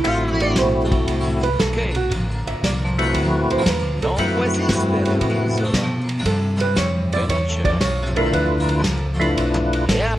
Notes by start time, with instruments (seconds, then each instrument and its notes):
0.04 tonewheel organ A1 A3 C4 E4 F#4, kick, ride
0.40 hollow-body jazz guitar D5, ride
0.55 tonewheel organ B1, hollow-body jazz guitar C5, kick, snare, hi-hat pedal, ride
0.92 kick, ride
1.07 tonewheel organ C2, kick, ride
1.43 hollow-body jazz guitar B4, ride
1.59 tonewheel organ B1, hollow-body jazz guitar A4, kick, snare, hi-hat pedal, ride
1.95 hollow-body jazz guitar F#4, ride
2.11 tonewheel organ A1, kick, ride
2.47 tonewheel organ A1, hollow-body jazz guitar E5, ride
2.63 tonewheel organ C2, hollow-body jazz guitar D5, kick, snare, hi-hat pedal, ride
2.98 tonewheel organ A3 C4 E4 F#4 B4, ride
3.14 tonewheel organ D2, kick, ride
3.50 tonewheel organ D2, hollow-body jazz guitar C5, ride
3.66 tonewheel organ E2, hollow-body jazz guitar B4, kick, snare, hi-hat pedal, ride
3.82 tonewheel organ D2
4.00 tonewheel organ C2, hollow-body jazz guitar A4, ride
4.18 tonewheel organ F#2 A3 C4 E4 F#4 B4, kick, ride
4.54 ride
4.69 tonewheel organ G2, kick, snare, hi-hat pedal, ride
5.05 ride
5.21 tonewheel organ A2, kick, ride
5.57 ride
5.73 tonewheel organ B2, kick, snare, hi-hat pedal, ride
6.09 ride
6.25 tonewheel organ G2, hollow-body jazz guitar A4, kick, ride
6.60 hollow-body jazz guitar B4, ride
6.76 tonewheel organ F2, hollow-body jazz guitar C#5, kick, snare, hi-hat pedal, ride
7.13 hollow-body jazz guitar D5, ride
7.29 tonewheel organ E2, hollow-body jazz guitar C#5, kick, ride
7.65 hollow-body jazz guitar D5, kick, ride
7.81 tonewheel organ B1, hollow-body jazz guitar C#5, kick, snare, hi-hat pedal, ride
8.16 tonewheel organ A3 D4 E4 F4 B4, hollow-body jazz guitar A#4, ride
8.33 tonewheel organ D2, hollow-body jazz guitar B4, kick, ride
8.69 ride
8.84 tonewheel organ C#2, kick, snare, hi-hat pedal, ride
9.19 tonewheel organ A3 D4 E4 F4 B4, ride
9.37 tonewheel organ B1, kick, ride
9.73 ride
9.88 tonewheel organ A1, hollow-body jazz guitar A4, kick, snare, hi-hat pedal, ride